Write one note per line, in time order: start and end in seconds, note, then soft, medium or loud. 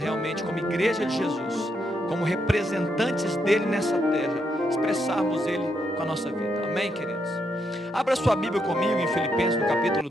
0.05 0.33 A2 medium
0.05 0.18 A3 medium
0.05 0.35 A4 medium
0.05 0.33 A4 medium
0.34 0.45 G2 medium
0.34 0.38 G3 medium
0.34 0.44 G3 medium
0.34 0.43 G4 medium
0.34 0.38 G4 medium
0.43 0.62 F2 medium
0.43 0.61 F3 medium
0.43 0.52 F3 medium
0.43 0.62 F4 medium
0.61 0.82 F2 medium
0.61 0.70 F3 medium
0.61 0.71 F3 medium
0.61 0.80 F4 medium
0.61 0.68 F4 medium
0.81 0.99 A2 medium
0.81 0.89 A3 medium
0.81 0.90 A3 medium
0.81 1.02 A4 medium
0.81 1.00 A4 medium
1.00 1.18 C3 medium
1.00 1.08 C4 medium
1.00 1.18 C4 medium
1.00 1.06 C4 medium
1.00 1.19 C4 medium
1.18 2.28 A#2 medium
1.18 1.31 D4 medium
1.18 1.39 D4 medium
1.18 1.38 D5 medium
1.18 1.39 A#5 soft
1.37 1.57 F4 medium
1.37 1.57 A#4 medium
1.37 1.58 F5 medium
1.47 1.51 A#3 medium
1.55 1.64 A3 medium
1.55 1.76 D4 soft
1.55 1.76 D5 soft
1.55 1.76 A#5 soft
1.74 2.02 G3 loud
1.74 1.93 F4 medium
1.74 1.93 A#4 medium
1.74 1.93 F5 soft
1.93 2.14 D4 soft
1.93 2.13 D5 soft
1.93 2.13 A#5 soft
2.03 2.07 F3 medium
2.12 2.33 G3 medium
2.12 2.31 F4 medium
2.12 2.31 A#4 soft
2.12 2.30 F5 medium
2.31 4.02 D3 medium
2.31 2.59 A3 medium
2.31 2.52 D4 medium
2.31 2.52 A#4 medium
2.31 2.51 D5 medium
2.50 2.70 F4 medium
2.50 2.70 D5 medium
2.50 2.70 F5 medium
2.60 2.70 G3 medium
2.68 2.86 F3 medium
2.68 2.89 D4 medium
2.68 2.90 A#4 medium
2.68 2.89 D5 medium
2.87 2.95 F3 medium
2.87 3.06 F4 medium
2.87 3.07 D5 medium
2.87 3.06 F5 medium
2.94 3.02 D#3 medium
3.00 3.43 F3 medium
3.06 3.27 D4 medium
3.06 3.27 A#4 medium
3.06 3.27 D5 soft
3.25 3.44 F4 medium
3.25 3.43 D5 medium
3.25 3.44 F5 medium
3.44 3.52 G#3 loud
3.44 3.65 D4 medium
3.44 3.64 A#4 medium
3.44 3.64 D5 medium
3.63 3.72 A#3 medium
3.63 3.84 F4 medium
3.63 3.84 G#4 medium
3.63 3.83 F5 medium
3.81 4.00 D4 medium
3.81 4.02 F4 loud
3.81 4.00 A#4 medium
3.81 4.00 D5 medium
4.00 4.58 D#3 medium
4.00 4.19 D#4 loud
4.00 4.22 D#4 medium
4.00 4.22 A#4 medium
4.00 4.22 G5 medium
4.20 4.38 D4 medium
4.20 4.41 G4 medium
4.20 4.40 G4 medium
4.20 4.41 D#5 soft
4.39 4.58 D#4 medium
4.39 4.48 D#4 medium
4.39 4.58 A#4 medium
4.39 4.58 G5 medium
4.58 5.15 C3 medium
4.58 4.79 D#4 medium
4.58 4.79 F4 loud
4.58 4.79 C5 medium
4.58 4.79 G5 medium
4.77 4.96 D#4 loud
4.77 4.99 G4 medium
4.77 4.97 D#5 medium
4.77 4.99 D#5 medium
4.96 5.15 C4 loud
4.96 5.16 D#4 medium
4.96 5.15 C5 medium
4.96 5.15 G5 medium
5.15 5.73 G#2 medium
5.15 5.38 D#4 loud
5.15 5.36 D#4 medium
5.15 5.37 C5 medium
5.15 5.36 G#5 medium
5.34 5.47 F4 medium
5.34 5.57 G#4 medium
5.34 5.56 D#5 medium
5.46 5.56 D#4 medium
5.54 5.66 D4 medium
5.54 5.74 D#4 soft
5.54 5.74 C5 medium
5.54 5.74 G#5 medium
5.64 5.73 D#4 medium
5.73 6.33 G2 medium
5.73 5.87 D#4 medium
5.73 6.34 A#4 medium
5.73 6.06 D#5 medium
5.73 6.16 D#5 medium
6.03 6.07 C4 medium
6.13 6.32 A#3 medium
6.32 6.94 G#2 medium
6.32 6.65 G#3 medium
6.32 6.94 C5 medium
6.32 6.92 D#5 medium
6.32 6.95 D#5 medium
6.63 6.72 G3 medium
6.73 6.82 G#3 medium
6.93 7.95 A#2 medium
6.93 7.93 F3 medium
6.93 7.95 A#4 medium
6.93 7.96 A#4 medium
6.93 7.93 D5 medium
8.15 8.29 D#2 medium
8.15 8.46 D#3 medium
8.15 8.46 D#4 medium
8.15 8.43 D#5 medium
8.44 8.54 F2 medium
8.44 8.56 F3 medium
8.44 8.54 F4 medium
8.44 8.50 F5 medium
8.54 8.76 G2 medium
8.54 8.75 G3 medium
8.54 8.75 G4 medium
8.54 8.74 G5 medium
8.73 9.03 C3 medium
8.73 9.03 C4 medium
8.73 9.05 C5 medium
8.73 9.34 D#5 medium
8.73 9.05 C6 medium
9.03 9.08 A#2 medium
9.03 9.14 A#3 medium
9.03 9.14 A#4 medium
9.03 9.13 A#5 medium
9.12 9.21 G2 medium
9.12 9.33 G3 medium
9.12 9.31 G4 medium
9.12 9.22 G5 medium
9.31 9.62 A#2 loud
9.31 9.59 A#3 medium
9.31 9.62 A#4 medium
9.31 10.01 D5 medium
9.31 9.45 A#5 medium
9.60 9.69 G#2 medium
9.60 9.64 G#3 medium
9.60 9.70 G#4 medium
9.60 9.65 G#5 medium
9.69 9.78 A#2 loud
9.69 9.90 A#3 medium
9.69 9.88 A#4 medium
9.69 9.90 A#5 medium
9.88 10.01 G2 loud
9.88 10.01 G3 loud
9.88 10.01 G4 medium
9.88 10.01 G5 medium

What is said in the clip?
realmente, como igreja de Jesus, como representantes dele nessa terra, expressarmos ele com a nossa vida. Amém, queridos? Abra sua Bíblia comigo em Filipenses, no capítulo